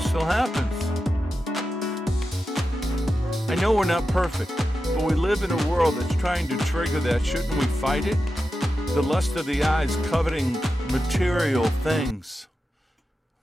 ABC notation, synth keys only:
X:1
M:4/4
L:1/16
Q:"Swing 16ths" 1/4=119
K:A
V:1 name="Synth keys"
[G,DF] z2 [G,DG]2 [G,DG]3 [G,DF]2 z [G,DF]3 [G,DF]2 | [B,CF] z2 [B,CA]2 [B,CA]3 [B,CF]2 z [B,CF]3 [B,CF]2 | [B,CF] z2 [B,CA]2 [B,CA]3 [B,CF]2 z [B,CF]3 [G,DF]2 | [G,DF] z2 [G,DG]2 [G,DG]3 [G,DF]2 z [G,DF]3 [G,DF]2 |
[G,DF] z2 [G,DG]2 [G,DG]3 [G,DF]2 z2 [G,DF] z [G,DG]2 | [B,CF] z2 [B,CA]2 [B,CA]3 [B,CF]2 z [B,CF]3 [B,CF]2 |]